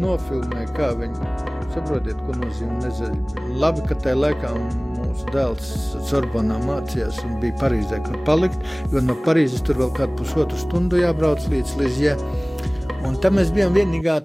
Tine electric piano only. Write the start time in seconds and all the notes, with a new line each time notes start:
Already playing: B3 D#4 E4 F#4
0.00 C#3 B3
0.04 D#4 E4 F#4
0.74 C#3 B3 D#4 E4
0.78 F#4
1.21 C#3 B3 D#4 E4
1.25 F#4
1.69 C#3 B3 D#4 E4
1.73 F#4
1.90 A3
1.94 C#4 F#4
2.62 A3 C#4
2.70 F#4
3.81 A3 C#4
3.89 F#4
4.52 A3
4.56 C#4 F#4
5.71 A3 C#4
5.79 F#4
6.43 A3
6.47 C#4 F#4
7.62 A3 C#4
7.70 F#4
8.33 A3
8.37 C#4 F#4
9.52 C#3 B3
9.56 D#4 E4 F#4
10.24 C#3 B3
10.28 D#4 E4 F#4
11.43 C#3 B3 D#4
11.49 E4 F#4
12.14 C#3 B3 D#4
12.20 E4 F#4
13.34 C#3 B3
13.38 D#4 E4 F#4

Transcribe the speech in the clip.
nofilmē, kā viņi, saprotiet, ko nozīmē nezaļa. Labi, ka tajā laikā mūsu dēls Sorbonā mācījās un bija Parīzē, kur palikt, jo no Parīzes tur vēl kādu pusotru stundu jābrauc līdz Lizie. Un tam mēs bijām vienīgā